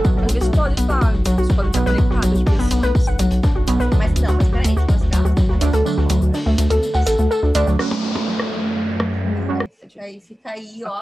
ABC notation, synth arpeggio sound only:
X:1
M:4/4
L:1/16
Q:1/4=124
K:F#m
V:1 name="Synth arpeggio sound"
F, F, z F F, F B, F F, z F, F F, F B, B | F, F F, z D B, B, B z f F, z D F B, B | F, F, z F F, F A, F F, z F, F F, F A, A | F, F F, z D A, A, A z f A A, A D d F, |
F, F, z F F, F A, F F, z F, F F, F A, A |]